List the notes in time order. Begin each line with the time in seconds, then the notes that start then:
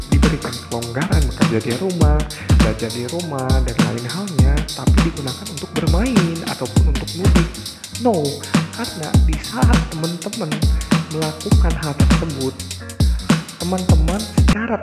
0.12 kick, closed hi-hat, tambourine
0.23 snare, closed hi-hat, tambourine
0.42 closed hi-hat, tambourine
0.53 tambourine
0.72 closed hi-hat, tambourine
0.82 closed hi-hat, tambourine
1.02 snare, closed hi-hat
1.12 kick, tambourine
1.22 closed hi-hat
1.31 tambourine
1.42 snare, closed hi-hat, tambourine
1.60 closed hi-hat, tambourine
1.70 snare, tambourine
1.89 closed hi-hat, tambourine
2.01 kick, closed hi-hat, tambourine
2.20 snare, closed hi-hat
2.30 tambourine
2.49 kick, snare, closed hi-hat, tambourine
2.60 snare, closed hi-hat, tambourine
2.79 closed hi-hat, tambourine
2.90 tambourine
3.08 closed hi-hat, tambourine
3.19 closed hi-hat, tambourine
3.39 closed hi-hat
3.50 kick, tambourine
3.68 closed hi-hat, tambourine
3.79 snare, closed hi-hat, tambourine
3.98 closed hi-hat, tambourine
4.09 tambourine
4.28 closed hi-hat, tambourine
4.39 kick, closed hi-hat, tambourine
4.57 snare, closed hi-hat
4.68 tambourine
4.87 kick, closed hi-hat, tambourine
4.98 snare, closed hi-hat, tambourine
5.17 closed hi-hat, tambourine
5.27 tambourine
5.45 closed hi-hat, tambourine
5.57 closed hi-hat, tambourine
5.76 snare, closed hi-hat
5.87 kick, tambourine
6.06 closed hi-hat, tambourine
6.16 snare, closed hi-hat, tambourine
6.35 closed hi-hat, tambourine
6.47 snare, tambourine
6.65 closed hi-hat, tambourine
6.76 kick, closed hi-hat, tambourine
6.95 snare, closed hi-hat, tambourine
7.07 tambourine
7.25 kick, snare, closed hi-hat, tambourine
7.35 snare, closed hi-hat, tambourine
7.54 closed hi-hat, tambourine
7.66 tambourine
7.84 closed hi-hat, tambourine
7.95 closed hi-hat, tambourine
8.14 closed hi-hat, tambourine
8.25 tambourine
8.43 closed hi-hat, tambourine
8.55 snare, closed hi-hat, tambourine
8.73 closed hi-hat, tambourine
8.84 tambourine
9.03 closed hi-hat, tambourine
9.14 kick, closed hi-hat, tambourine
9.33 snare, closed hi-hat
9.44 tambourine
9.62 kick, closed hi-hat, tambourine
9.73 snare, closed hi-hat, tambourine
9.92 closed hi-hat, tambourine
10.04 tambourine
10.22 closed hi-hat, tambourine
10.33 closed hi-hat, tambourine
10.52 snare, closed hi-hat
10.62 kick, tambourine
10.81 closed hi-hat, tambourine
10.92 snare, closed hi-hat, tambourine
11.11 closed hi-hat, tambourine
11.22 snare, tambourine
11.40 closed hi-hat, tambourine
11.51 kick, closed hi-hat, tambourine
11.70 snare, closed hi-hat
11.83 tambourine
12.00 kick, snare, closed hi-hat, tambourine
12.10 snare, closed hi-hat, tambourine
12.29 closed hi-hat, tambourine
12.41 tambourine
12.59 closed hi-hat, tambourine
12.71 closed hi-hat, tambourine
12.89 closed hi-hat
13.00 kick, tambourine
13.19 tambourine
13.30 snare, closed hi-hat, tambourine
13.49 closed hi-hat, tambourine
13.60 tambourine
13.78 closed hi-hat, tambourine
13.89 kick, closed hi-hat, tambourine
14.08 snare, closed hi-hat
14.10 closed hi-hat
14.13 closed hi-hat
14.16 closed hi-hat
14.19 closed hi-hat, tambourine
14.23 closed hi-hat
14.28 closed hi-hat
14.33 closed hi-hat
14.38 kick, closed hi-hat, tambourine
14.48 snare, closed hi-hat, tambourine